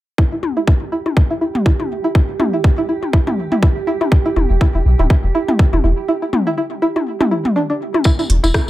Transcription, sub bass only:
4.36 E1
4.50 E1
4.75 E1
4.85 B1
4.99 D1
5.24 E1
5.73 E1
5.84 E1
8.30 E1
8.44 E1

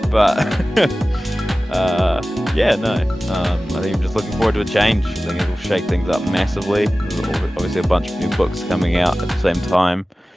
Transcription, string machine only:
0.04 F#4 B4 G#5
1.99 E3 C#5 A5
3.94 D#5 G#5
5.89 C#5 G#5 A5
7.84 F#4 B4 G#5

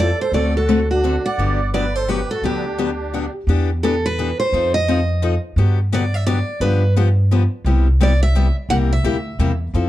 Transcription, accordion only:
0.00 A4
0.20 A4
0.34 A4
0.55 F#4
0.90 D4
1.25 D5
1.74 B4
1.95 A4
2.07 G4
2.29 F#4
2.44 D4

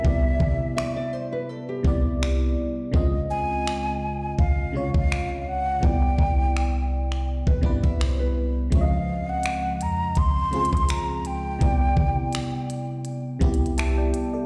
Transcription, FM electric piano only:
0.02 C3 G3 B3 E4
0.07 D5
1.83 C3 G3 B3 E4
1.87 D5
2.91 C#3 G#3 C4 F4
2.96 D#5
4.72 C3 C#3 G#3 F4
4.77 C#5
5.80 C3 G3 B3 E4
5.85 D5
7.61 C3 G3 B3 E4
7.66 B4
8.70 C#3 F3 G#3 C4
8.74 C#5
8.81 D#5
10.51 C#3 G#3 C4 F4
10.55 G#4
11.59 C3 G3 B3 E4
11.63 D5
13.39 C3 G3 B3 E4
13.44 G4
13.78 E5 A5
13.97 D5 G5
14.33 A4 D5

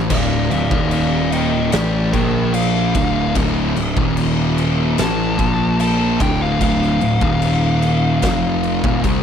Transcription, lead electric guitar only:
0.10 D5 F5
0.51 D5 F5
0.92 D5 F5
1.32 D#5 G5
1.73 D5 G5
2.13 A#4 G5
2.55 F5
5.00 A5
5.81 A5
6.22 G5
6.42 F5
6.63 F5

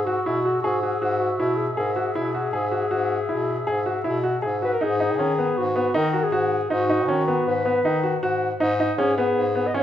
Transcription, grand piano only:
0.07 F#4
0.26 E4
0.45 F#4
0.64 G#4
0.83 F#4
1.02 F#4
1.40 E4
1.77 G#4
1.96 F#4
2.15 E4
2.34 F#4
2.53 G#4
2.72 F#4
2.91 F#4
3.29 E4
3.67 G#4
3.86 F#4
4.04 E4
4.23 F#4
4.42 G#4
4.62 F#4
4.81 D#4
5.00 D#4
5.19 C#4
5.38 B3
5.76 B3
5.94 D#4
6.13 F#4
6.32 F#4
6.70 D#4
6.89 D#4
7.08 C#4
7.28 B3
7.65 B3
7.85 D#4
8.03 F#4
8.23 F#4
8.60 D#4
8.80 D#4
8.98 C#4
9.18 B3
9.55 B3
9.74 C#4

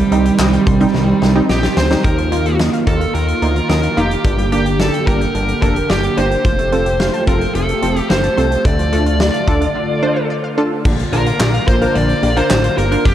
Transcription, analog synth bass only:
0.12 C2
0.39 C2
0.67 C2
0.94 C2
1.22 C2
1.49 A#1
1.77 D2
2.04 D#2
2.87 D#2
3.14 D#2
3.42 D2
3.70 D#2
3.97 F1
4.25 G1
5.07 G1
5.35 G1
5.62 F1
5.90 G1
6.17 G1
6.45 F1
7.27 F1
7.55 F1
7.82 F1
8.10 G1
8.38 C2
8.65 D2
9.48 D2
10.85 A#1
11.13 A#1
11.40 A#1
11.68 A#1
11.95 A#1
12.23 A#1
12.50 A1
12.78 G1
13.05 F1

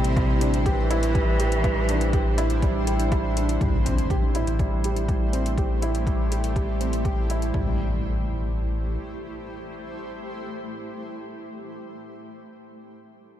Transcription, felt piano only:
Already playing: G3 G4
0.17 G3
0.41 D4
0.66 G4
0.90 E4
1.15 G3
1.39 G4
1.64 G3
1.89 D4
2.13 G4
2.38 E4
2.63 G3
2.87 G4
3.12 G3
3.36 D4
3.61 G3
3.86 C4
4.10 G4
4.35 E4
4.60 G3
4.84 G4
5.09 G3
5.33 C4
5.58 G4
5.82 E4
6.07 G3
6.31 G4
6.56 G3
6.81 C4
7.05 G4
7.30 E4
7.54 G3

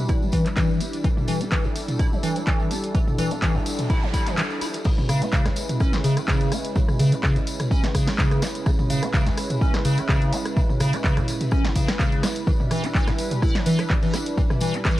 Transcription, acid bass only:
0.09 E4
0.22 E3
0.33 E3
0.46 G3
0.57 E3
0.80 E4
1.04 E3
1.28 E3
1.41 E4
1.52 E3
1.65 E2
1.99 E4
2.12 E3
2.23 E3
2.36 G3
2.47 E3
2.71 E4
2.95 E3
3.19 E3
3.31 E4
3.42 E3
3.55 E2
3.90 E4
4.03 E3
4.14 E4
4.27 E3
4.38 E3
4.62 E4
4.85 C#3
5.09 C#3
5.22 C#4
5.33 C#3
5.46 C#2
5.80 C#4
5.93 C#3
6.04 C#3
6.17 E3
6.28 C#3
6.52 C#4
6.76 C#3
7.00 C#3
7.12 C#4
7.23 C#3
7.36 C#2
7.71 C#4
7.84 C#3
7.95 C#3
8.07 E3
8.18 C#3
8.42 C#4
8.66 C#3
8.90 C#3
9.03 C#4
9.14 C#3
9.26 C#2
9.61 C#4
9.74 C#3
9.85 C#3
9.98 E3
10.09 C#3
10.33 C#4
10.57 C#3
10.80 C#3
10.93 C#4
11.04 C#3
11.17 C#2
11.52 C#4
11.65 C#3
11.76 C#3
11.88 E3
11.99 C#3
12.23 C#4
12.47 E3
12.71 E3
12.84 E4
12.95 E3
13.08 E2
13.42 E4
13.55 E3
13.66 E3
13.79 G3
13.90 E3
14.03 E3
14.14 E4
14.38 E3
14.61 E3
14.74 E4
14.85 E3

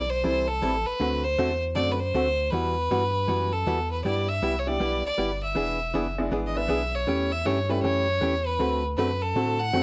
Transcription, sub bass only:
Already playing: B1
0.25 C2
0.63 A1
0.87 A1
1.00 D2
1.38 E2
1.76 F#2
2.14 D2
2.53 E2
2.91 G2
3.29 F#2
3.67 E2
4.05 G2
4.42 C2
4.80 B1
5.06 B1
5.18 G1
5.56 E1
5.94 F#1
6.32 G#1
6.69 B1
7.08 E2
7.46 G2
7.84 F#2
8.22 E2
8.60 D2
8.98 F#2
9.35 A2
9.73 F#2

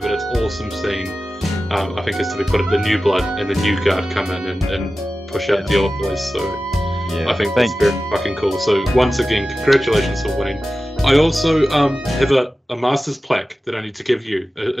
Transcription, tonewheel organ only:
Already playing: C4 F#4 A#4
0.37 G#3 C4 F#4
4.61 G#3 D4 F#4
4.97 G3 C#4 F4
8.86 B3 D#4 F4

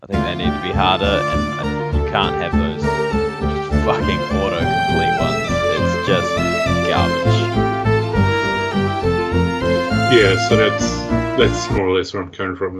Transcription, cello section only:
0.13 D2
0.43 D2
0.73 D2
1.03 D2
1.33 D2
1.63 D2
1.93 D2
2.23 D2
2.53 D2
2.82 D2
3.12 D2
3.41 D2
3.71 D2
4.01 D2
4.30 D2
4.60 E2
4.89 E2
5.19 E2
5.48 F2
5.78 F2
6.07 F2
6.37 F2
6.66 F2
6.96 F2
7.25 A2
7.55 A2
7.85 A2
8.15 G2
8.44 G2
8.74 G2
9.03 F2
9.33 F2
9.62 F2
9.91 A2
10.21 A2
10.51 A2
10.80 A#2
11.11 A#2
11.40 A#2
11.70 C3

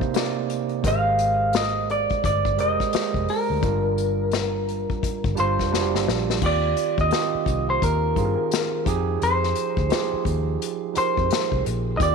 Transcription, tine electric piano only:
Already playing: C3 A#3 D#4 C5 D5
0.13 C3 A#3 D#4 D5
0.83 G#3 G4 A#4 C5 D#5
2.57 G#3 G4 A#4 C5 D5
2.92 G#3 G4 A#4 C5 D#5
3.62 G3 D4 F4 A#4
5.35 G3 D4 F4 C5
5.71 G3 D4 F4
5.75 F#4
5.81 G4
6.40 D#3 C4 F4 G4
7.10 D#3 C4 F4 G4
8.15 D#3 C4 F4 G#4
8.25 A#4
8.85 F3 D#4 G4 G#4
9.89 F3 D#4 G4 G#4
10.94 F3 D#4 G4 A#4
11.98 D#3 C4 F4 G4

